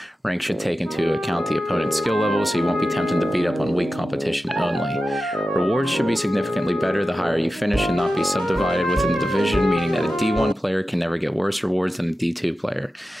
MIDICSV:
0, 0, Header, 1, 7, 480
1, 0, Start_track
1, 0, Key_signature, -4, "major"
1, 0, Tempo, 500000
1, 10103, End_track
2, 0, Start_track
2, 0, Title_t, "Cornet"
2, 0, Program_c, 0, 56
2, 818, Note_on_c, 0, 63, 52
2, 909, Note_on_c, 0, 67, 68
2, 923, Note_off_c, 0, 63, 0
2, 1300, Note_on_c, 0, 68, 66
2, 1314, Note_off_c, 0, 67, 0
2, 1971, Note_on_c, 0, 72, 80
2, 1985, Note_off_c, 0, 68, 0
2, 2265, Note_on_c, 0, 70, 70
2, 2280, Note_off_c, 0, 72, 0
2, 2441, Note_on_c, 0, 68, 62
2, 2455, Note_off_c, 0, 70, 0
2, 2600, Note_off_c, 0, 68, 0
2, 2612, Note_on_c, 0, 68, 76
2, 3351, Note_off_c, 0, 68, 0
2, 4307, Note_on_c, 0, 80, 84
2, 4382, Note_on_c, 0, 82, 61
2, 4396, Note_off_c, 0, 80, 0
2, 4443, Note_on_c, 0, 80, 75
2, 4457, Note_off_c, 0, 82, 0
2, 4563, Note_on_c, 0, 77, 62
2, 4577, Note_off_c, 0, 80, 0
2, 4811, Note_on_c, 0, 79, 72
2, 4825, Note_off_c, 0, 77, 0
2, 4864, Note_on_c, 0, 80, 70
2, 4878, Note_off_c, 0, 79, 0
2, 4905, Note_on_c, 0, 79, 80
2, 4920, Note_off_c, 0, 80, 0
2, 5000, Note_on_c, 0, 77, 74
2, 5014, Note_off_c, 0, 79, 0
2, 5128, Note_on_c, 0, 75, 81
2, 5143, Note_off_c, 0, 77, 0
2, 5255, Note_on_c, 0, 73, 79
2, 5269, Note_off_c, 0, 75, 0
2, 5357, Note_on_c, 0, 75, 68
2, 5371, Note_off_c, 0, 73, 0
2, 5467, Note_on_c, 0, 73, 65
2, 5481, Note_off_c, 0, 75, 0
2, 5578, Note_on_c, 0, 72, 56
2, 5593, Note_off_c, 0, 73, 0
2, 5707, Note_on_c, 0, 70, 56
2, 5721, Note_off_c, 0, 72, 0
2, 5906, Note_on_c, 0, 68, 62
2, 5921, Note_off_c, 0, 70, 0
2, 7097, Note_off_c, 0, 68, 0
2, 7456, Note_on_c, 0, 65, 72
2, 7666, Note_on_c, 0, 67, 67
2, 7680, Note_off_c, 0, 65, 0
2, 7838, Note_on_c, 0, 68, 79
2, 7852, Note_off_c, 0, 67, 0
2, 8062, Note_on_c, 0, 70, 84
2, 8076, Note_off_c, 0, 68, 0
2, 8237, Note_on_c, 0, 72, 84
2, 8251, Note_off_c, 0, 70, 0
2, 8432, Note_off_c, 0, 72, 0
2, 8438, Note_on_c, 0, 72, 90
2, 8606, Note_on_c, 0, 73, 94
2, 8620, Note_off_c, 0, 72, 0
2, 8790, Note_on_c, 0, 72, 84
2, 8805, Note_off_c, 0, 73, 0
2, 8969, Note_on_c, 0, 70, 74
2, 8983, Note_off_c, 0, 72, 0
2, 9130, Note_off_c, 0, 70, 0
2, 9135, Note_on_c, 0, 68, 83
2, 9369, Note_on_c, 0, 67, 66
2, 9383, Note_off_c, 0, 68, 0
2, 9542, Note_on_c, 0, 65, 65
2, 9557, Note_off_c, 0, 67, 0
2, 9621, Note_on_c, 0, 63, 62
2, 9635, Note_off_c, 0, 65, 0
2, 9689, Note_on_c, 0, 65, 79
2, 9704, Note_off_c, 0, 63, 0
2, 10103, Note_off_c, 0, 65, 0
2, 10103, End_track
3, 0, Start_track
3, 0, Title_t, "Flugelhorn"
3, 0, Program_c, 1, 56
3, 7446, Note_on_c, 1, 65, 73
3, 7666, Note_on_c, 1, 67, 69
3, 7681, Note_off_c, 1, 65, 0
3, 7830, Note_on_c, 1, 68, 58
3, 7844, Note_off_c, 1, 67, 0
3, 8044, Note_on_c, 1, 70, 61
3, 8058, Note_off_c, 1, 68, 0
3, 8222, Note_on_c, 1, 72, 75
3, 8237, Note_off_c, 1, 70, 0
3, 8424, Note_off_c, 1, 72, 0
3, 8430, Note_on_c, 1, 72, 71
3, 8604, Note_on_c, 1, 73, 78
3, 8619, Note_off_c, 1, 72, 0
3, 8823, Note_on_c, 1, 72, 77
3, 8837, Note_off_c, 1, 73, 0
3, 8992, Note_on_c, 1, 70, 64
3, 9006, Note_off_c, 1, 72, 0
3, 9160, Note_off_c, 1, 70, 0
3, 9172, Note_on_c, 1, 68, 74
3, 9388, Note_on_c, 1, 67, 64
3, 9403, Note_off_c, 1, 68, 0
3, 9543, Note_on_c, 1, 65, 55
3, 9557, Note_off_c, 1, 67, 0
3, 9608, Note_on_c, 1, 63, 45
3, 9622, Note_off_c, 1, 65, 0
3, 9687, Note_on_c, 1, 65, 59
3, 9701, Note_off_c, 1, 63, 0
3, 10103, Note_off_c, 1, 65, 0
3, 10103, End_track
4, 0, Start_track
4, 0, Title_t, "French horn"
4, 0, Program_c, 2, 60
4, 2029, Note_on_c, 2, 60, 43
4, 2411, Note_off_c, 2, 60, 0
4, 2423, Note_on_c, 2, 60, 51
4, 2809, Note_off_c, 2, 60, 0
4, 2818, Note_on_c, 2, 60, 54
4, 3205, Note_off_c, 2, 60, 0
4, 3215, Note_on_c, 2, 60, 49
4, 3587, Note_off_c, 2, 60, 0
4, 3604, Note_on_c, 2, 60, 54
4, 3941, Note_off_c, 2, 60, 0
4, 5498, Note_on_c, 2, 61, 46
4, 5887, Note_off_c, 2, 61, 0
4, 7241, Note_on_c, 2, 63, 44
4, 7626, Note_off_c, 2, 63, 0
4, 8971, Note_on_c, 2, 60, 54
4, 9129, Note_off_c, 2, 60, 0
4, 10103, End_track
5, 0, Start_track
5, 0, Title_t, "Euphonium"
5, 0, Program_c, 3, 58
5, 2029, Note_on_c, 3, 51, 48
5, 2402, Note_off_c, 3, 51, 0
5, 2407, Note_on_c, 3, 51, 48
5, 2801, Note_off_c, 3, 51, 0
5, 2810, Note_on_c, 3, 51, 58
5, 3201, Note_off_c, 3, 51, 0
5, 3219, Note_on_c, 3, 51, 59
5, 3589, Note_off_c, 3, 51, 0
5, 3596, Note_on_c, 3, 51, 51
5, 3937, Note_off_c, 3, 51, 0
5, 5504, Note_on_c, 3, 53, 49
5, 5890, Note_off_c, 3, 53, 0
5, 7244, Note_on_c, 3, 55, 36
5, 7628, Note_off_c, 3, 55, 0
5, 8986, Note_on_c, 3, 56, 56
5, 9141, Note_off_c, 3, 56, 0
5, 10103, End_track
6, 0, Start_track
6, 0, Title_t, "Tuba"
6, 0, Program_c, 4, 58
6, 441, Note_on_c, 4, 32, 70
6, 662, Note_off_c, 4, 32, 0
6, 848, Note_on_c, 4, 39, 67
6, 1067, Note_off_c, 4, 39, 0
6, 1237, Note_on_c, 4, 32, 70
6, 1459, Note_off_c, 4, 32, 0
6, 1639, Note_on_c, 4, 39, 80
6, 1944, Note_off_c, 4, 39, 0
6, 2195, Note_on_c, 4, 32, 60
6, 2415, Note_off_c, 4, 32, 0
6, 2586, Note_on_c, 4, 39, 63
6, 2808, Note_off_c, 4, 39, 0
6, 2988, Note_on_c, 4, 32, 86
6, 3208, Note_off_c, 4, 32, 0
6, 3391, Note_on_c, 4, 39, 78
6, 3695, Note_off_c, 4, 39, 0
6, 3947, Note_on_c, 4, 37, 80
6, 4164, Note_off_c, 4, 37, 0
6, 4324, Note_on_c, 4, 32, 70
6, 4547, Note_off_c, 4, 32, 0
6, 4727, Note_on_c, 4, 37, 84
6, 4949, Note_off_c, 4, 37, 0
6, 5114, Note_on_c, 4, 32, 90
6, 5422, Note_off_c, 4, 32, 0
6, 5669, Note_on_c, 4, 39, 72
6, 5891, Note_off_c, 4, 39, 0
6, 6075, Note_on_c, 4, 34, 72
6, 6295, Note_off_c, 4, 34, 0
6, 6477, Note_on_c, 4, 39, 73
6, 6695, Note_off_c, 4, 39, 0
6, 6872, Note_on_c, 4, 34, 78
6, 7174, Note_off_c, 4, 34, 0
6, 7417, Note_on_c, 4, 32, 78
6, 7537, Note_off_c, 4, 32, 0
6, 7815, Note_on_c, 4, 30, 79
6, 8033, Note_off_c, 4, 30, 0
6, 8195, Note_on_c, 4, 29, 76
6, 8417, Note_off_c, 4, 29, 0
6, 8593, Note_on_c, 4, 36, 72
6, 8898, Note_off_c, 4, 36, 0
6, 9144, Note_on_c, 4, 32, 71
6, 9265, Note_off_c, 4, 32, 0
6, 9539, Note_on_c, 4, 39, 79
6, 9758, Note_off_c, 4, 39, 0
6, 9944, Note_on_c, 4, 37, 98
6, 10103, Note_off_c, 4, 37, 0
6, 10103, End_track
7, 0, Start_track
7, 0, Title_t, "Drums"
7, 7425, Note_on_c, 9, 36, 74
7, 7521, Note_off_c, 9, 36, 0
7, 7648, Note_on_c, 9, 38, 28
7, 7732, Note_off_c, 9, 38, 0
7, 7732, Note_on_c, 9, 38, 22
7, 7828, Note_off_c, 9, 38, 0
7, 7828, Note_on_c, 9, 38, 22
7, 7924, Note_off_c, 9, 38, 0
7, 8045, Note_on_c, 9, 38, 23
7, 8141, Note_off_c, 9, 38, 0
7, 8214, Note_on_c, 9, 36, 44
7, 8217, Note_on_c, 9, 38, 19
7, 8310, Note_off_c, 9, 36, 0
7, 8313, Note_off_c, 9, 38, 0
7, 8335, Note_on_c, 9, 38, 25
7, 8431, Note_off_c, 9, 38, 0
7, 8525, Note_on_c, 9, 38, 23
7, 8609, Note_on_c, 9, 36, 75
7, 8621, Note_off_c, 9, 38, 0
7, 8705, Note_off_c, 9, 36, 0
7, 8811, Note_on_c, 9, 38, 22
7, 8894, Note_off_c, 9, 38, 0
7, 8894, Note_on_c, 9, 38, 21
7, 8990, Note_off_c, 9, 38, 0
7, 8995, Note_on_c, 9, 38, 26
7, 9091, Note_off_c, 9, 38, 0
7, 9156, Note_on_c, 9, 36, 75
7, 9252, Note_off_c, 9, 36, 0
7, 9378, Note_on_c, 9, 38, 27
7, 9473, Note_off_c, 9, 38, 0
7, 9473, Note_on_c, 9, 38, 22
7, 9554, Note_off_c, 9, 38, 0
7, 9554, Note_on_c, 9, 38, 22
7, 9650, Note_off_c, 9, 38, 0
7, 9673, Note_on_c, 9, 38, 19
7, 9769, Note_off_c, 9, 38, 0
7, 9773, Note_on_c, 9, 38, 22
7, 9869, Note_off_c, 9, 38, 0
7, 9944, Note_on_c, 9, 36, 46
7, 9948, Note_on_c, 9, 38, 21
7, 10040, Note_off_c, 9, 36, 0
7, 10044, Note_off_c, 9, 38, 0
7, 10064, Note_on_c, 9, 38, 26
7, 10103, Note_off_c, 9, 38, 0
7, 10103, End_track
0, 0, End_of_file